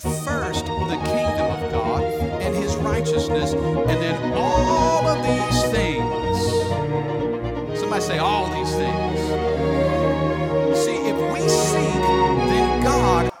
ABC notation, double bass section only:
X:1
M:4/4
L:1/16
Q:1/4=127
K:Ebm
V:1 name="Double bass section" clef=bass
E,, z E,, z E,, z E,, z E,, z E,, z E,, z E,, z | E,, z E,, z E,, z E,, z E,, z E,, z E,, z E,, z | C,, z C,, z C,, z C,, z C,, z C,, z C,, z C,, z | B,,, z B,,, z B,,, z B,,, z B,,, z B,,, z B,,, z B,,, z |
E,,16- | E,,16 | [K:D#m] D,,4 C,,4 B,,,8 |]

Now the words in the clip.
first the kingdom of God and his righteousness, and then all of these things. Somebody say all these things. You see, if we seek, then God